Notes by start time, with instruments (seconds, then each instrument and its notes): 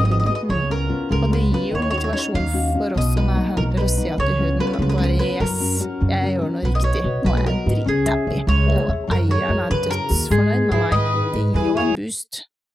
Already playing: upright bass G#1, nylon-string guitar D#3
0.05 mandolin D#5
0.09 nylon-string guitar F#4 G#4 B4, mandolin D#5
0.20 mandolin D#5
0.26 nylon-string guitar F#4 G#4 B4, mandolin D#5
0.35 mandolin D#5
0.49 upright bass C#2, nylon-string guitar C#3, mandolin C#5
0.70 nylon-string guitar B3 C#4 F4, mandolin A#4
0.89 nylon-string guitar B3 C#4 F4
1.09 upright bass C#2, nylon-string guitar G#3, mandolin A#4
1.30 nylon-string guitar B3 C#4 F4, mandolin B4
1.51 nylon-string guitar B3 C#4 F4, mandolin B4
1.71 upright bass D#2, nylon-string guitar D#3
1.75 mandolin C#5
1.82 mandolin C#5
1.90 nylon-string guitar C#4 D#4 F#4, mandolin C#5
1.98 mandolin C#5
2.04 mandolin C#5
2.12 nylon-string guitar C#4 D#4 F#4, mandolin C#5
2.19 mandolin C#5
2.34 upright bass D#2, nylon-string guitar A#3, mandolin F5
2.53 nylon-string guitar C#4 D#4 F#4
2.74 nylon-string guitar C#4 D#4 F#4
2.95 upright bass B1, nylon-string guitar B2, mandolin D#5
3.15 nylon-string guitar F#3 B3 D#4, mandolin B4
3.35 nylon-string guitar A#3 B3 D#4
3.57 upright bass B1, nylon-string guitar F#3, mandolin A#4
3.76 nylon-string guitar F#3 B3 D#4, mandolin B4
3.97 nylon-string guitar A#3 B3 D#4
4.18 upright bass C#2, nylon-string guitar C#3, mandolin C#5
4.39 nylon-string guitar B3 C#4 F4
4.59 nylon-string guitar B3 C#4 F4, mandolin B4
4.67 mandolin B4
4.74 mandolin B4
4.79 upright bass C#2, nylon-string guitar G#3, mandolin B4
4.89 mandolin B4
4.98 nylon-string guitar B3 C#4 F4, mandolin B4
5.04 mandolin B4
5.19 nylon-string guitar B3 C#4 F4, mandolin B4
5.40 upright bass F#2, nylon-string guitar F#3, mandolin A#4
5.60 nylon-string guitar C#4 F#4 A#4
5.80 nylon-string guitar C#4 F#4 A#4
6.01 upright bass F#2, nylon-string guitar C#3
6.21 nylon-string guitar C#4 F#4 A#4
6.41 nylon-string guitar C#4 F#4 A#4
6.63 upright bass B1, nylon-string guitar B3, mandolin B4
6.75 mandolin D#5
6.82 nylon-string guitar F#4 B4 D#5, mandolin C#5
7.04 upright bass B1, nylon-string guitar F#4 B4 D#5
7.24 upright bass B1, nylon-string guitar F#3, mandolin B4
7.37 mandolin B4
7.45 nylon-string guitar B3 F#4 D#5, mandolin A#4
7.66 upright bass G#2, nylon-string guitar F#4 B4 D#5
7.85 upright bass C#2, nylon-string guitar C#4, mandolin G#4
8.05 nylon-string guitar G#4 C#5 E5
8.27 upright bass C#2, nylon-string guitar G#4 C#5 E5
8.47 upright bass C#2, nylon-string guitar G#3, mandolin C#5
8.67 nylon-string guitar G#4 C#5 E5
8.88 upright bass E2, nylon-string guitar G#4 C#5 E5
9.07 upright bass F#2, nylon-string guitar F#3, mandolin A#4
9.29 nylon-string guitar F#4 G#4 A#4, mandolin C#5
9.48 upright bass F#2, nylon-string guitar F#4 G#4 A#4
9.68 upright bass F#2, nylon-string guitar C#3, mandolin B4
9.90 nylon-string guitar F#4 G#4 A#4, mandolin A#4
10.09 upright bass D#2, nylon-string guitar F#4 G#4 A#4
10.30 upright bass G#2, nylon-string guitar G#3, mandolin G#4
10.51 nylon-string guitar D#4 G#4 B4
10.71 upright bass G#2, nylon-string guitar D#4 G#4 B4, violin E4, mandolin G#4
10.91 upright bass G#2, nylon-string guitar D#3, violin B4, mandolin D#5
11.14 nylon-string guitar D#4 G#4 B4
11.33 upright bass G#2, nylon-string guitar D#4 G#4 B4
11.54 upright bass E2, nylon-string guitar E3, violin G#4, mandolin B4
11.75 nylon-string guitar E4 F#4 G#4, violin G#4, mandolin C#5